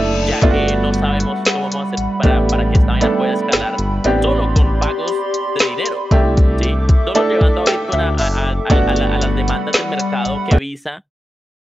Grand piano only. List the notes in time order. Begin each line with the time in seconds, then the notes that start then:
Already playing: A3 D4 E4 A4
0.42 A3 B3 D4 F4
0.50 F#4
2.23 A3 B3 D4 G4
3.01 A3 B3 D4 A4
4.04 B3 C4 D4 G4
6.11 A3 D4 E4 G4
7.15 A3 D4 E4 A4 A5
7.67 G5
7.93 E5
8.19 E5
8.70 A3 B3 D4 F#4
10.51 A3 B3 D4 F#4